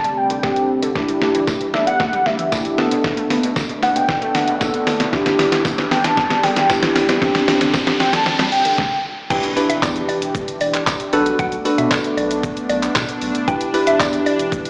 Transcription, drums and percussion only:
0.04 closed hi-hat medium
0.30 closed hi-hat medium
0.43 kick loud
0.43 snare medium
0.56 closed hi-hat medium
0.83 closed hi-hat medium
0.96 kick loud
0.96 snare medium
1.09 closed hi-hat medium
1.22 snare medium
1.35 closed hi-hat medium
1.47 kick loud
1.47 snare medium
1.47 tambourine medium
1.61 closed hi-hat medium
1.74 snare medium
1.87 closed hi-hat medium
2.00 kick loud
2.00 snare medium
2.13 closed hi-hat medium
2.26 snare medium
2.39 closed hi-hat medium
2.52 kick loud
2.52 snare medium
2.52 tambourine medium
2.65 closed hi-hat medium
2.78 snare medium
2.91 closed hi-hat medium
3.04 kick loud
3.04 snare medium
3.17 closed hi-hat medium
3.30 snare medium
3.30 open hi-hat medium
3.43 closed hi-hat medium
3.56 kick loud
3.56 snare loud
3.56 tambourine medium
3.69 closed hi-hat medium
3.83 snare medium
3.83 open hi-hat medium
3.96 closed hi-hat medium
4.09 kick loud
4.09 snare loud
4.22 closed hi-hat medium
4.35 snare medium
4.35 open hi-hat medium
4.48 closed hi-hat medium
4.61 kick loud
4.61 snare loud
4.61 tambourine medium
4.74 closed hi-hat medium
4.87 snare loud
4.87 open hi-hat medium
5.00 snare loud
5.00 closed hi-hat medium
5.13 kick loud
5.13 snare loud
5.26 snare loud
5.26 closed hi-hat medium
5.39 snare loud
5.39 open hi-hat medium
5.52 snare loud
5.52 closed hi-hat medium
5.65 kick loud
5.65 snare loud
5.65 tambourine medium
5.78 snare loud
5.78 closed hi-hat medium
5.91 snare loud
5.91 open hi-hat medium
6.04 snare loud
6.04 closed hi-hat medium
6.17 kick loud
6.17 snare loud
6.30 snare loud
6.30 closed hi-hat medium
6.43 snare loud
6.43 open hi-hat medium
6.56 snare loud
6.56 closed hi-hat medium
6.69 kick loud
6.69 snare loud
6.69 tambourine medium
6.83 snare loud
6.83 closed hi-hat medium
6.96 snare loud
6.96 open hi-hat medium
7.09 snare loud
7.09 closed hi-hat medium
7.22 kick loud
7.22 snare loud
7.35 snare loud
7.35 closed hi-hat medium
7.48 snare loud
7.48 open hi-hat medium
7.61 snare loud
7.61 closed hi-hat medium
7.74 kick loud
7.74 snare loud
7.74 tambourine medium
7.87 snare loud
7.87 closed hi-hat medium
8.00 snare loud
8.00 open hi-hat medium
8.13 snare loud
8.13 closed hi-hat medium
8.26 snare loud
8.39 snare loud
8.39 closed hi-hat medium
8.52 open hi-hat medium
8.65 closed hi-hat medium
8.78 kick loud
8.78 snare medium
9.30 kick loud
9.30 crash loud
9.30 shaker medium
9.43 closed hi-hat medium
9.43 shaker medium
9.57 open hi-hat medium
9.57 shaker medium
9.70 closed hi-hat medium
9.70 shaker medium
9.82 kick loud
9.82 clap loud
9.82 tambourine medium
9.82 shaker medium
9.96 closed hi-hat medium
9.96 shaker medium
10.09 open hi-hat medium
10.09 shaker soft
10.22 closed hi-hat medium
10.22 shaker medium
10.35 kick loud
10.35 shaker medium
10.48 closed hi-hat medium
10.48 shaker medium
10.61 open hi-hat medium
10.61 shaker medium
10.74 clap medium
10.74 closed hi-hat medium
10.74 shaker medium
10.87 kick loud
10.87 clap loud
10.87 tambourine loud
10.87 shaker medium
11.00 closed hi-hat medium
11.00 shaker medium
11.13 open hi-hat medium
11.13 shaker medium
11.26 closed hi-hat medium
11.26 shaker medium
11.39 kick loud
11.39 shaker medium
11.52 closed hi-hat medium
11.52 shaker medium
11.65 open hi-hat medium
11.65 shaker medium
11.78 closed hi-hat medium
11.78 shaker medium
11.91 kick loud
11.91 clap loud
11.91 tambourine medium
11.91 shaker medium
12.04 closed hi-hat medium
12.04 shaker medium
12.18 open hi-hat medium
12.18 shaker medium
12.31 closed hi-hat medium
12.31 shaker medium
12.43 kick loud
12.43 shaker medium
12.57 closed hi-hat medium
12.57 shaker medium
12.69 open hi-hat medium
12.69 shaker medium
12.82 clap medium
12.82 closed hi-hat medium
12.82 shaker medium
12.96 kick loud
12.96 clap loud
12.96 tambourine loud
12.96 shaker medium
13.09 closed hi-hat medium
13.09 shaker medium
13.21 open hi-hat medium
13.21 shaker medium
13.35 closed hi-hat medium
13.35 shaker medium
13.48 kick loud
13.48 shaker medium
13.61 closed hi-hat medium
13.61 shaker medium
13.74 open hi-hat medium
13.74 shaker medium
13.87 closed hi-hat medium
13.87 shaker medium
14.00 kick loud
14.00 clap loud
14.00 tambourine medium
14.00 shaker medium
14.13 closed hi-hat medium
14.13 shaker medium
14.26 open hi-hat medium
14.26 shaker soft
14.39 closed hi-hat medium
14.39 shaker medium
14.52 kick loud
14.52 shaker medium
14.65 closed hi-hat medium
14.65 shaker medium

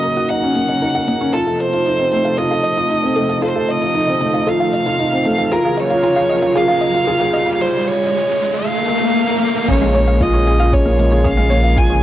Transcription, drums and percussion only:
0.03 closed hi-hat medium
0.17 closed hi-hat soft
0.29 closed hi-hat soft
0.55 closed hi-hat medium
0.69 closed hi-hat soft
0.82 closed hi-hat soft
1.08 closed hi-hat medium
1.21 closed hi-hat soft
1.34 closed hi-hat soft
1.60 closed hi-hat medium
1.73 closed hi-hat soft
1.86 closed hi-hat soft
2.12 closed hi-hat medium
2.25 closed hi-hat soft
2.38 closed hi-hat soft
2.64 closed hi-hat medium
2.77 closed hi-hat soft
2.90 closed hi-hat soft
3.16 closed hi-hat medium
3.30 closed hi-hat soft
3.43 closed hi-hat soft
3.68 closed hi-hat medium
3.82 closed hi-hat soft
3.95 closed hi-hat soft
4.21 closed hi-hat medium
4.34 closed hi-hat soft
4.47 closed hi-hat soft
4.73 closed hi-hat medium
4.86 closed hi-hat soft
4.99 closed hi-hat soft
5.25 closed hi-hat medium
5.38 closed hi-hat soft
5.52 closed hi-hat soft
5.77 closed hi-hat medium
5.90 closed hi-hat soft
6.03 closed hi-hat soft
6.30 closed hi-hat medium
6.43 closed hi-hat soft
6.56 closed hi-hat soft
6.82 closed hi-hat medium
6.95 closed hi-hat soft
7.08 closed hi-hat soft
7.34 closed hi-hat medium
7.46 closed hi-hat soft
9.68 kick loud
9.68 closed hi-hat soft
9.82 closed hi-hat soft
9.95 closed hi-hat medium
10.08 closed hi-hat soft
10.21 kick loud
10.21 closed hi-hat soft
10.34 closed hi-hat soft
10.47 closed hi-hat medium
10.61 closed hi-hat soft
10.73 kick loud
10.73 closed hi-hat soft
10.86 closed hi-hat soft
10.99 closed hi-hat medium
11.12 closed hi-hat soft
11.25 kick loud
11.25 closed hi-hat soft
11.38 closed hi-hat soft
11.51 closed hi-hat medium
11.64 closed hi-hat soft
11.77 kick loud
11.77 closed hi-hat soft
11.90 closed hi-hat soft

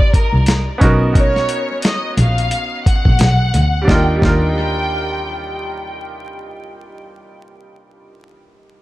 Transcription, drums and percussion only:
0.14 kick medium
0.14 closed hi-hat medium
0.46 snare loud
0.46 closed hi-hat loud
0.81 kick medium
0.81 closed hi-hat medium
1.15 kick loud
1.15 closed hi-hat loud
1.36 snare soft
1.49 closed hi-hat medium
1.82 snare loud
1.82 closed hi-hat medium
2.17 closed hi-hat medium
2.38 closed hi-hat soft
2.51 closed hi-hat loud
2.86 kick medium
2.86 closed hi-hat medium
3.05 kick medium
3.19 snare loud
3.19 closed hi-hat loud
3.54 closed hi-hat medium
3.88 kick loud
3.88 snare medium
4.22 kick loud
4.22 snare medium

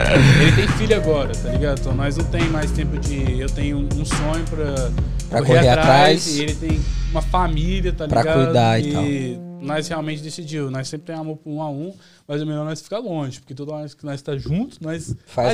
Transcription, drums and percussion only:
0.05 closed hi-hat medium
0.18 kick medium
0.48 kick loud
0.48 open hi-hat medium
0.69 snare loud
0.69 clap medium
0.69 high conga medium
0.82 low conga medium
0.91 closed hi-hat medium
1.04 closed hi-hat soft
1.04 high conga medium
1.25 cross-stick medium
1.34 open hi-hat loud
1.55 kick loud
1.77 closed hi-hat medium
1.90 low conga loud
2.20 kick loud
2.20 cross-stick medium
2.20 open hi-hat medium
2.33 low conga medium
2.41 snare loud
2.41 clap medium
2.41 high conga medium
2.62 cross-stick medium
2.62 closed hi-hat medium
2.75 closed hi-hat soft
2.75 high conga medium
2.97 cross-stick medium
3.05 kick medium
3.05 open hi-hat loud
3.18 low conga medium
3.27 kick loud
3.48 closed hi-hat medium
3.61 kick medium
3.91 kick loud
3.91 open hi-hat medium
4.12 snare loud
4.12 clap medium
4.34 closed hi-hat medium
4.47 closed hi-hat soft
4.68 cross-stick medium
4.77 open hi-hat loud
4.98 kick loud
5.20 closed hi-hat medium
5.62 kick loud
5.62 cross-stick medium
5.62 open hi-hat medium
5.84 snare loud
5.84 clap medium
6.05 cross-stick medium
6.05 closed hi-hat medium
6.18 closed hi-hat soft
6.40 cross-stick medium
6.48 kick medium
6.48 open hi-hat loud
6.69 kick loud
6.69 crash medium

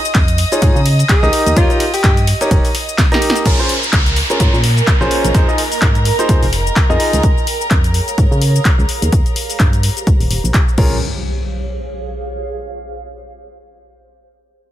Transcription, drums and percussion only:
0.05 shaker medium
0.15 kick loud
0.15 snare loud
0.15 clap loud
0.15 closed hi-hat medium
0.15 ride medium
0.15 shaker medium
0.28 closed hi-hat medium
0.28 shaker soft
0.38 closed hi-hat medium
0.38 open hi-hat loud
0.38 ride medium
0.52 closed hi-hat soft
0.52 shaker medium
0.62 kick loud
0.62 closed hi-hat medium
0.62 ride medium
0.62 shaker medium
0.76 shaker soft
0.86 closed hi-hat medium
0.86 open hi-hat loud
0.86 ride medium
0.99 closed hi-hat soft
0.99 shaker medium
1.09 kick loud
1.09 snare loud
1.09 clap loud
1.09 closed hi-hat medium
1.09 ride medium
1.09 shaker medium
1.23 snare medium
1.23 shaker soft
1.33 closed hi-hat medium
1.33 open hi-hat loud
1.33 ride medium
1.46 closed hi-hat medium
1.46 shaker medium
1.57 kick loud
1.57 closed hi-hat medium
1.57 ride medium
1.57 shaker medium
1.70 closed hi-hat soft
1.70 shaker soft
1.80 closed hi-hat medium
1.80 open hi-hat loud
1.80 ride medium
1.94 open hi-hat medium
1.94 shaker medium
2.04 kick loud
2.04 snare loud
2.04 clap loud
2.04 closed hi-hat medium
2.04 ride medium
2.04 shaker medium
2.17 closed hi-hat medium
2.17 shaker soft
2.27 closed hi-hat medium
2.27 open hi-hat loud
2.27 ride medium
2.41 snare medium
2.41 closed hi-hat soft
2.41 shaker medium
2.51 kick loud
2.51 closed hi-hat medium
2.51 ride medium
2.51 shaker medium
2.65 open hi-hat medium
2.65 shaker soft
2.75 snare soft
2.75 closed hi-hat medium
2.75 open hi-hat loud
2.75 ride medium
2.89 shaker medium
2.98 kick loud
2.98 snare loud
2.98 snare medium
2.98 clap loud
2.98 closed hi-hat medium
2.98 ride medium
2.98 shaker medium
3.12 snare medium
3.12 closed hi-hat soft
3.12 shaker soft
3.22 open hi-hat loud
3.22 ride medium
3.30 snare loud
3.36 closed hi-hat medium
3.36 shaker medium
3.46 kick loud
3.46 closed hi-hat medium
3.46 crash medium
3.46 shaker medium
3.60 shaker soft
3.69 closed hi-hat medium
3.69 open hi-hat loud
3.83 shaker medium
3.93 kick loud
3.93 snare loud
3.93 clap loud
3.93 closed hi-hat medium
3.93 shaker medium
4.06 closed hi-hat medium
4.06 shaker soft
4.16 closed hi-hat medium
4.16 open hi-hat loud
4.30 closed hi-hat soft
4.30 shaker medium
4.40 kick loud
4.40 closed hi-hat medium
4.40 shaker medium
4.54 shaker soft
4.64 closed hi-hat medium
4.64 open hi-hat loud
4.77 closed hi-hat soft
4.77 shaker medium
4.87 kick loud
4.87 snare loud
4.87 clap loud
4.87 closed hi-hat medium
4.87 shaker medium
5.01 snare soft
5.01 shaker soft
5.11 closed hi-hat medium
5.11 open hi-hat loud
5.25 closed hi-hat medium
5.25 shaker medium
5.34 kick loud
5.34 closed hi-hat medium
5.34 shaker medium
5.49 shaker soft
5.58 closed hi-hat medium
5.58 open hi-hat loud
5.72 open hi-hat medium
5.72 shaker medium
5.82 kick loud
5.82 snare loud
5.82 clap loud
5.82 closed hi-hat medium
5.82 shaker medium
5.95 closed hi-hat soft
5.95 shaker soft
6.05 closed hi-hat medium
6.05 open hi-hat loud
6.19 snare soft
6.19 closed hi-hat soft
6.19 shaker medium
6.29 kick loud
6.29 closed hi-hat medium
6.29 shaker medium
6.43 open hi-hat medium
6.43 shaker soft
6.53 snare soft
6.53 closed hi-hat medium
6.53 open hi-hat loud
6.67 shaker medium
6.76 kick loud
6.76 snare loud
6.76 clap loud
6.76 closed hi-hat medium
6.76 shaker medium
6.91 shaker soft
7.00 open hi-hat medium
7.00 open hi-hat loud
7.13 closed hi-hat medium
7.13 shaker medium
7.23 kick loud
7.23 closed hi-hat medium
7.23 shaker medium
7.38 shaker soft
7.47 open hi-hat loud
7.61 shaker medium
7.71 kick loud
7.71 clap loud
7.71 closed hi-hat medium
7.71 shaker medium
7.84 closed hi-hat soft
7.84 shaker soft
7.94 open hi-hat loud
8.08 closed hi-hat soft
8.08 shaker medium
8.18 kick loud
8.18 closed hi-hat medium
8.18 shaker medium
8.32 shaker soft
8.42 open hi-hat loud
8.56 shaker medium
8.65 kick loud
8.65 clap loud
8.65 closed hi-hat medium
8.65 shaker medium
8.79 shaker soft
8.89 open hi-hat loud
9.02 closed hi-hat medium
9.02 shaker medium
9.12 kick loud
9.12 closed hi-hat medium
9.12 shaker medium
9.26 closed hi-hat soft
9.26 shaker soft
9.36 open hi-hat loud
9.50 open hi-hat medium
9.50 shaker medium
9.60 kick loud
9.60 clap loud
9.60 closed hi-hat medium
9.60 shaker medium
9.73 closed hi-hat soft
9.73 shaker soft
9.83 open hi-hat loud
9.97 closed hi-hat soft
9.97 shaker medium
10.07 kick loud
10.07 closed hi-hat medium
10.07 shaker medium
10.20 open hi-hat medium
10.20 shaker soft
10.31 open hi-hat loud
10.45 shaker medium
10.54 kick loud
10.54 clap loud
10.54 closed hi-hat medium
10.54 shaker medium
10.68 shaker soft
10.78 kick loud
10.78 crash medium

